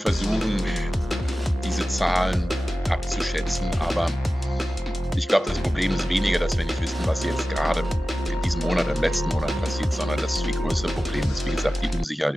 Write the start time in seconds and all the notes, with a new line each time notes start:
0.06 F1 F4 C5 F5, kick, closed hi-hat, crash
0.24 closed hi-hat
0.33 snare
0.41 F1, snare, closed hi-hat
0.59 closed hi-hat
0.67 snare, closed hi-hat
0.76 D#1, closed hi-hat
0.93 kick, closed hi-hat
1.01 closed hi-hat
1.11 C2, snare, closed hi-hat
1.20 kick, snare
1.28 snare, closed hi-hat
1.32 snare, closed hi-hat
1.37 snare, closed hi-hat
1.41 snare, closed hi-hat
1.46 kick, closed hi-hat
1.63 snare, closed hi-hat
1.72 snare, closed hi-hat
1.81 snare, closed hi-hat
1.98 F1, closed hi-hat
2.07 snare, closed hi-hat
2.16 closed hi-hat
2.24 snare
2.33 kick, closed hi-hat
2.50 C2, snare, closed hi-hat
2.68 F1, snare, closed hi-hat
2.85 F1, kick, closed hi-hat
3.03 closed hi-hat
3.12 snare
3.20 F1, snare, closed hi-hat
3.38 closed hi-hat
3.46 snare, closed hi-hat
3.55 D#1, closed hi-hat
3.72 kick, snare, closed hi-hat
3.81 snare, closed hi-hat
3.90 C2, snare, closed hi-hat
3.99 kick, snare
4.07 snare, closed hi-hat
4.25 kick, closed hi-hat
4.42 closed hi-hat
4.60 snare, closed hi-hat
4.77 F1, closed hi-hat
4.86 snare
4.95 closed hi-hat
5.04 closed hi-hat
5.12 kick, closed hi-hat
5.29 snare, closed hi-hat
5.47 D#1, snare, closed hi-hat
5.56 snare, closed hi-hat
5.64 F1 A#5, kick, closed hi-hat
5.82 closed hi-hat
5.91 snare
5.99 F1, snare, closed hi-hat
6.17 closed hi-hat
6.26 snare, closed hi-hat
6.34 D#1, closed hi-hat
6.52 kick, closed hi-hat
6.60 closed hi-hat
6.69 C2, snare, closed hi-hat
6.78 kick, snare
6.86 snare, closed hi-hat
6.90 snare, closed hi-hat
6.95 snare, closed hi-hat
7.00 snare, closed hi-hat
7.04 kick, closed hi-hat
7.21 snare, closed hi-hat
7.30 snare, closed hi-hat
7.39 snare, closed hi-hat
7.56 F1, closed hi-hat
7.65 snare, closed hi-hat
7.74 closed hi-hat
7.83 snare
7.91 kick, closed hi-hat
8.08 C2, snare, closed hi-hat
8.18 closed hi-hat
8.25 F1, snare, closed hi-hat
8.44 F1, kick, closed hi-hat
8.61 closed hi-hat
8.70 snare
8.78 F1, snare, closed hi-hat
8.96 closed hi-hat
9.05 snare, closed hi-hat
9.13 D#1, closed hi-hat
9.31 kick, closed hi-hat
9.39 closed hi-hat
9.48 C2, snare, closed hi-hat
9.57 kick, snare
9.66 snare, closed hi-hat
9.74 snare
9.83 kick, closed hi-hat
9.91 snare, closed hi-hat
10.00 snare, closed hi-hat
10.10 closed hi-hat
10.18 snare, closed hi-hat
10.35 F1, closed hi-hat
10.44 snare
10.53 closed hi-hat
10.69 F1, kick, closed hi-hat
10.79 closed hi-hat
10.87 snare, closed hi-hat
10.96 kick, snare, closed hi-hat
11.05 snare, closed hi-hat
11.14 snare, closed hi-hat
11.22 F1 F5, kick, closed hi-hat, crash
11.40 closed hi-hat
11.49 snare
11.57 F1, snare, closed hi-hat
11.75 closed hi-hat
11.84 snare, closed hi-hat
11.92 D#1, closed hi-hat